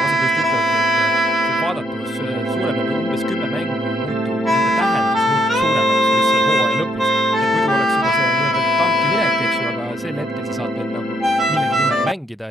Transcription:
X:1
M:12/8
L:1/16
Q:3/8=59
K:Am
V:1 name="Harmonica"
E2 E8 z12 z2 | z2 E2 G2 A2 c8- c c2 A2 G2 E- | E2 E8 z8 g e g e d g |]
V:2 name="Tonewheel organ"
[A,,B,CEG]24 | [A,,G,A,CE]24 | [A,,G,B,CE]24 |]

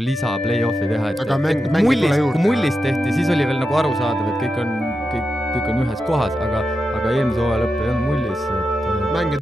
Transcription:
X:1
M:12/8
L:1/16
Q:3/8=51
K:G
V:1 name="Clarinet"
d4 c2 d2 e2 f2 g6 a4 g2 | f6 e2 d2 c2 d8- d2 z2 |]
V:2 name="Alto saxophone"
d B d B d B d B d B d B d B d B d B d B d B d B | d c d c d c d c d c d c d c d c d c d c d c d c |]
V:3 name="Tenor saxophone"
z12 D2 B,2 E8 | D6 A6 F6 A6 |]
V:4 name="Bass clarinet" clef=bass
G,,6 G,,6 G,,6 G,,6 | D,,6 D,,6 D,,6 D,,6 |]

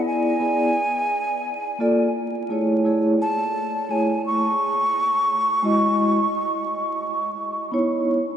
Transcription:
X:1
M:4/4
L:1/8
Q:"Swing 16ths" 1/4=86
K:E
V:1 name="Flute"
g6 z2 | z a2 g c'4- | c'6 z2 |]
V:2 name="Vibraphone"
[B,EG=d] [B,EGd] z3 [^A,^E=Ad] z [=A,=EGc] | [A,EGc] z2 [A,EGc] z4 | [G,EFd] z4 z [B,DEc] z |]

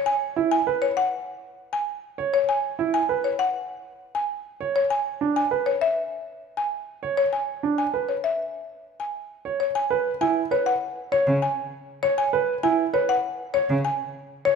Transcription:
X:1
M:4/4
L:1/16
Q:1/4=99
K:Emix
V:1 name="Marimba"
g z2 g z c f z4 g z3 c | g z2 g z c f z4 g z3 c | g z2 g z c e z4 g z3 c | g z2 g z c e z4 g z3 c |
[K:E] g z2 g z c f z2 c z g z3 c | g z2 g z c f z2 c z g z3 c |]
V:2 name="Grand piano"
z2 E z B z8 z c z | z2 E z B z8 z c z | z2 D z B z8 z c z | z2 D z B z8 z c z |
[K:E] z B z E z B z3 c z4 z c | z B z E z B z3 c z4 z c |]
V:3 name="Cello" clef=bass
z16 | z16 | z16 | z16 |
[K:E] z8 z2 C, z4 z | z8 z2 C, z4 z |]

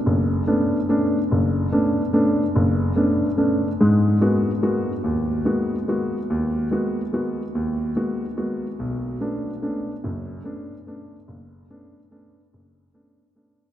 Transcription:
X:1
M:3/4
L:1/8
Q:"Swing" 1/4=144
K:Blyd
V:1 name="Grand piano"
F,,,2 [=A,B,C=D] z [A,B,CD] z | F,,,2 [=A,B,C=D] z [A,B,CD] z | F,,,2 [=A,B,C=D] z [A,B,CD] z | [G,,G,]2 [G,A,B,F] z [G,A,B,F] z |
D,,2 [G,A,B,F] z [G,A,B,F] z | D,,2 [G,A,B,F] z [G,A,B,F] z | D,,2 [G,A,B,F] z [G,A,B,F] z | B,,,2 [=A,B,C=D] z [A,B,CD] z |
[F,,,F,,]2 [=A,B,C=D] z [A,B,CD] z | F,,,2 [=A,B,C=D] z [A,B,CD] z | F,,,2 [=A,B,C=D] z [A,B,CD] z |]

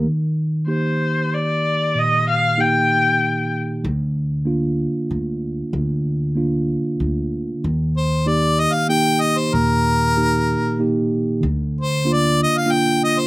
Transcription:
X:1
M:3/4
L:1/16
Q:1/4=95
K:Eb
V:1 name="Harmonica"
z12 | z12 | z12 | z12 |
z2 c2 d2 e f g2 e c | B8 z4 | z2 c2 d2 e f g2 e c |]
V:2 name="Viola"
z4 c4 d4 | e2 f2 g6 z2 | z12 | z12 |
z12 | z12 | z12 |]
V:3 name="Tine electric piano"
E,4 [B,EG]8 | B,,4 [B,EG]8 | D,4 [B,DF]8 | D,4 [B,DF]8 |
E,4 [B,EG]4 [B,EG]4 | B,,4 [B,EG]4 [B,EG]4 | D,4 [B,DF]4 [B,DF]4 |]
V:4 name="Upright bass" clef=bass
z12 | z12 | D,,8 D,,4 | D,,8 D,,4 |
E,,8 z4 | E,,8 z4 | D,,8 z4 |]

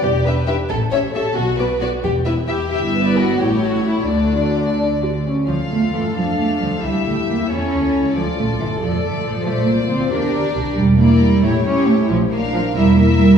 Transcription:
X:1
M:6/8
L:1/16
Q:3/8=90
K:D
V:1 name="Violin section"
z2 e2 e2 z2 e2 e2 | z2 d2 d2 z2 e2 e2 | e3 d3 c6 | d8- d2 z2 |
[K:Dm] f6 f6 | e6 ^c6 | d6 d6 | d6 d6 |
z2 d4 ^c2 c4 | z2 f4 e2 e4 |]
V:2 name="Violin section"
G2 B2 G2 A2 c2 A2 | F2 B2 F2 G2 B2 G2 | G2 B2 F2 G2 F2 E2 | D6 z6 |
[K:Dm] A12 | G6 A6 | A12 | c6 B6 |
z2 B4 G2 G4 | z2 B4 B2 B4 |]
V:3 name="Viola section"
z2 [DB]2 [DB]2 z2 [CG]2 [CG]2 | z2 [B,F]2 [B,F]2 z2 [B,E]2 [B,E]2 | [B,E]6 [A,E]6 | [A,F]6 D2 F2 C2 |
[K:Dm] F6 D6 | E12 | F6 A6 | F6 G6 |
z2 E4 E2 E4 | z2 D4 E2 E4 |]
V:4 name="Cello section" clef=bass
E,,6 A,,6 | B,,6 E,,6 | G,,6 A,,6 | D,8- D,2 z2 |
[K:Dm] F,2 A,2 E,2 F,2 A,2 F,2 | G,2 A,2 B,2 ^C6 | F,2 A,2 E,2 F,2 A,2 F,2 | A,2 B,2 C2 D6 |
G,2 B,2 G,2 A,2 ^C2 A,2 | F,2 B,2 F,2 G,2 B,2 G,2 |]
V:5 name="Double bass section" clef=bass
E,,,6 A,,,6 | B,,,6 E,,,6 | G,,,6 A,,,6 | D,,8- D,,2 z2 |
[K:Dm] D,,2 E,,2 G,,2 F,,2 E,,2 D,,2 | ^C,,2 D,,2 F,,2 E,,2 D,,2 C,,2 | D,,2 B,,,2 G,,,2 F,,,2 G,,,2 A,,,2 | B,,,2 C,,2 D,,2 E,,2 D,,2 C,,2 |
E,,,6 A,,,6 | B,,,6 E,,,6 |]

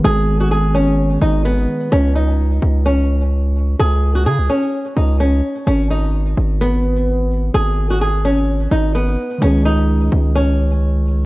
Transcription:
X:1
M:4/4
L:1/16
Q:1/4=128
K:G#phr
V:1 name="Nylon-string guitar"
G3 F G2 C4 D2 B,4 | C2 D6 C8 | G3 F G2 C4 D2 C4 | C2 D6 B,8 |
G3 F G2 C4 D2 B,4 | C2 D6 C8 |]
V:2 name="Tine electric piano"
[D,G,B,G]16 | z16 | z16 | z16 |
z16 | [D,G,CG]16 |]
V:3 name="808-style bass" clef=bass
G,,,8- G,,,2 G,,,4 z2 | C,,6 C,,8- C,,2 | C,,4 C, C,, z4 C,,4 z2 | G,,,6 G,,,8- G,,,2 |
G,,,8- G,,,2 G,,,4 z2 | C,,6 C,,8- C,,2 |]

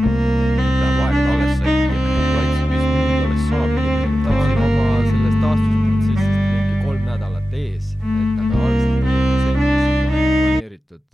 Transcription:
X:1
M:4/4
L:1/16
Q:1/4=113
K:Cdor
V:1 name="Cello"
B,4 C4 D2 D2 E2 C2- | C4 C4 A,2 B,2 C2 A,2 | C2 B,4 A,8 G,2- | G,6 z6 A,3 A, |
B,4 C4 D4 E4 |]
V:2 name="Fingered electric bass" clef=bass
C,,16 | D,,16 | G,,,16- | G,,,16 |
C,,16 |]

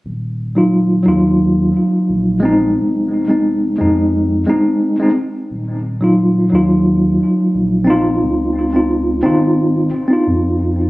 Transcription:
X:1
M:4/4
L:1/16
Q:"Swing 16ths" 1/4=88
K:Ebdor
V:1 name="Tine electric piano"
z3 [G,EF]3 [G,EF]8 [A,CE]2- | [A,CE]3 [A,CE]3 [A,CE]4 [A,CE]3 [A,CE] z2 | z3 [G,EF]3 [G,EF]8 [CEF]2- | [CEF]3 [CEF]3 [CEF]4 z [CEF]4- [CEF] |]
V:2 name="Sub bass" clef=bass
E,,,6 E,,4 z2 B,,,4 | F,,,6 F,,4 z6 | E,,,6 E,,4 z2 B,,,4 | D,,6 A,,,4 z2 F,,4 |]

